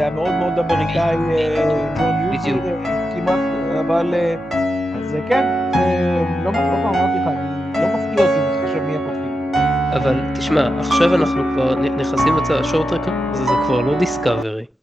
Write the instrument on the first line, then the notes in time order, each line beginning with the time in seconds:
grand piano
Already playing: A1 A3 E5
0.25 C#4 E4 F#5
0.69 G#1 G#5
1.14 B3
1.55 D4 E4 E5
1.96 A1 F#5
2.44 C#4
2.85 A3 E5
3.27 C#4 C#5
3.71 E4
4.12 C#4
4.51 F#2 E5
4.94 A3
5.31 C#4 F#4 F#5
5.73 F2 G#5
6.15 B3
6.54 C#4 G#4 F5
6.94 F#2 F#5
7.36 C#4
7.74 A3 E5
8.17 C#4 C#5
8.62 F#4
9.09 C#4
9.53 D2 F#5
10.01 C#4
10.47 A3
10.91 C#4 D6
11.35 F#4
11.77 C#4
12.17 B1 C#6
12.62 D4
13.07 G#3
13.47 D4 B5
13.92 F#4
14.37 D4